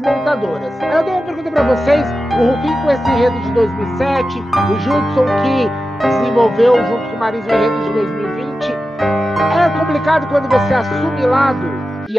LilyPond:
<<
  \new Staff \with { instrumentName = "Grand piano" } { \time 4/4 \key c \minor \tempo 4 = 80 << { g''4 g''4 ees''8 f''8 g''8 bes''8 | bes''4. c'''8 d'''8 c'''8 d''4 | ees''4 f''4 e''4. d''8 | ees''8 c'''4. b''4 r4 | } \\ { <c'' ees''>4 <c'' ees''>4 <g' bes'>2 | f''2 g''4 g'4 | <g' c''>4 c''4 <a' c''>2 | <g' c''>8 <ees'' g''>4. <d'' g''>2 | } >> }
  \new Staff \with { instrumentName = "Grand piano" } { \clef bass \time 4/4 \key c \minor c8 g8 ees'4 ees,8 bes,8 ees4 | f,8 c8 f4 g,8 d8 g4 | c8 g8 ees'4 d8 a8 fis'4 | g,8 ees8 ees'4 g,8 d8 b4 | }
>>